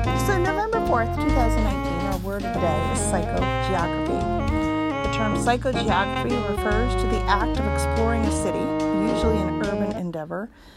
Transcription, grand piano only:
X:1
M:4/4
L:1/8
Q:"Swing" 1/4=144
K:Bbm
V:1 name="Grand piano"
[E,A,DF] z2 [E,A,DA] z4 | z4 [E,A,CF]3 z | z3 [G,CFA] z4 | z [E,A,DF] z [E,A,DF] z4 |
z8 | z3 [F,B,EA]3 z2 |]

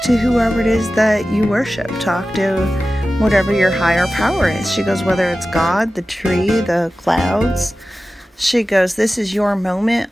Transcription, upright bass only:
X:1
M:4/4
L:1/8
Q:1/4=130
K:Fm
V:1 name="Upright bass" clef=bass
F,,,3 F,,3 B,,,2- | B,,,3 D,,3 C,,2- | C,,3 G,,3 F,,2 | F,, z2 F,, F,, z2 F,, |
F,,, z6 z |]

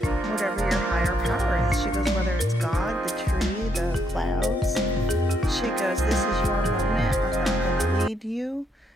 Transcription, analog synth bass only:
X:1
M:4/4
L:1/16
Q:"Swing 16ths" 1/4=89
K:Fm
V:1 name="Analog synth bass" clef=bass
B,,, z2 F,,, z B,,,3 B,,,3 B,,,3 B,, z | F,,, z2 C,, z F,,,3 F,,,3 F,,,3 F,, z | F,,, z2 C,, z F,,,3 F,,,3 F,,,3 F,, z |]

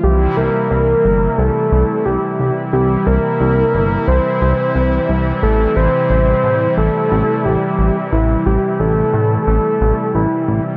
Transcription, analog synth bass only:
X:1
M:4/4
L:1/8
Q:1/4=89
K:Cmix
V:1 name="Analog synth bass" clef=bass
C,, C,, C,, G,,, C,, C,, C,, C,, | C,, C,, C,, G,,, C,, C,, C,, C,, | A,,, A,,, A,,, A,, A,,, A,,, A,,, A,,, | A,,, A,,, A,,, A,, A,,, A,,, A,,, A,,, |]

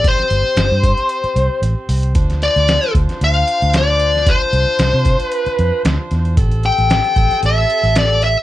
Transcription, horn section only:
X:1
M:4/4
L:1/8
Q:"Swing 16ths" 1/4=114
K:Am
V:1 name="Horn section"
[CGc]8 | [DFc]8- | [DFc]8 | [CGA]8 |]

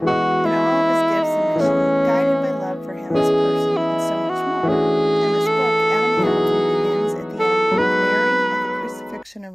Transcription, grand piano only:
X:1
M:4/4
L:1/8
Q:"Swing 16ths" 1/4=78
K:E
V:1 name="Grand piano"
[E,G,B,Fd]4 [E,A,B,CG]4 | [E,B,CGd]4 [E,A,C=DF]4 | [E,F,B,DF]4 [F,G,B,DF]4 |]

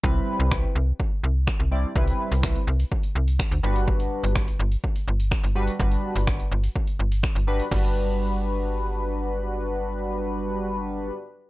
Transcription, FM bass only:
X:1
M:4/4
L:1/16
Q:1/4=125
K:G
V:1 name="FM bass" clef=bass
C,,2 z C,,3 C,,2 z2 C,,3 C,,3 | C,,2 z C,,3 C,,2 z2 C,,3 D,, G,,,2- | G,,,3 G,,,3 G,,,2 z2 G,,,3 G,,,3 | G,,,2 z G,,,3 G,,,2 z2 G,,,3 G,,,3 |
G,,,16- | G,,,16 |]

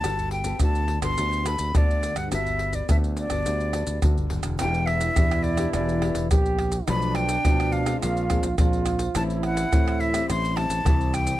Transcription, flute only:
X:1
M:4/4
L:1/16
Q:1/4=105
K:G
V:1 name="Flute"
a2 g2 a3 c'3 b2 d3 f | e3 d e2 d6 z4 | [K:Em] g2 e4 d2 d4 z4 | b2 g4 =f2 ^e4 z4 |
a2 f4 e2 c'2 a4 g2 |]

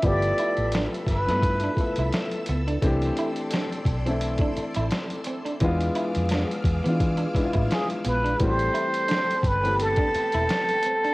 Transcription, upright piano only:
X:1
M:4/4
L:1/16
Q:"Swing 16ths" 1/4=86
K:Am
V:1 name="Upright piano"
[F,A,B,EG]4- [F,A,B,EG] z2 [F,A,B,EA]2 z [F,A,B,EA]4- [F,A,B,EA] z | [E,A,CDG]4- [E,A,CDG] z2 [E,A,CDE]6 z3 | [E,^G,B,DF]4- [E,G,B,DF] z2 [E,G,B,DF]2 z [E,G,B,DEF]4- [E,G,B,DEF] z | [E,G,A,C^FG]4- [E,G,A,CFG] z2 [E,A,B,CG]6 z3 |]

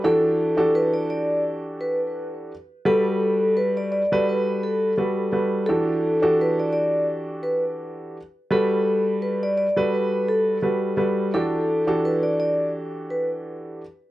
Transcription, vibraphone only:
X:1
M:4/4
L:1/16
Q:"Swing 16ths" 1/4=85
K:Em
V:1 name="Vibraphone"
A4 B d d2 z2 B z4 z | A4 B d d2 B2 A3 z3 | A4 B d d2 z2 B z4 z | A4 B d d2 B2 A3 z3 |
A4 B d d2 z2 B z4 z |]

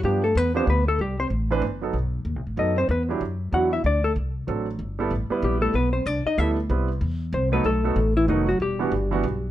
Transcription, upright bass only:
X:1
M:3/4
L:1/8
Q:"Swing" 1/4=189
K:G
V:1 name="Upright bass" clef=bass
G,,2 E,,2 D,,2 | C,,2 A,,,2 G,,,2 | B,,,2 (3^D,, B,,, A,,, F,,2 | E,,2 F,,2 E,,2 |
D,,2 C,,2 A,,,2 | G,,,2 A,,, z _B,,,2 | B,,,2 C,, z D,,2 | C,,2 E,,2 C,,2 |
B,,,2 A,,,2 =F,,,2 | E,,,2 G,,,2 B,,,2 |]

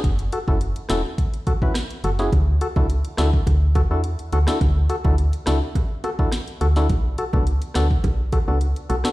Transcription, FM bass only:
X:1
M:4/4
L:1/16
Q:1/4=105
K:Dlyd
V:1 name="FM bass" clef=bass
F,,,2 z F,,,2 z E,,, z6 z F,,,2 | D,,2 z C,,2 z D,, z D,,3 E,,2 z D,, z | D,,2 z D,,2 z C,, z6 z D,,2 | B,,,2 z C,,2 z D,, z B,,,3 C,,2 z B,,, z |]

